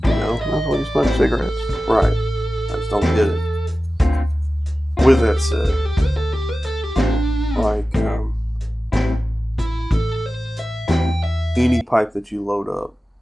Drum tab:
CC |x-----------|------------|------------|
HH |--xx-xx-xx-x|x-xx-xx-xx-x|x-xx-xx-xx-x|
SD |---o-o---o--|---o-o---o-o|---o-----o-o|
BD |o----oo-----|o----oo-----|o----oo-----|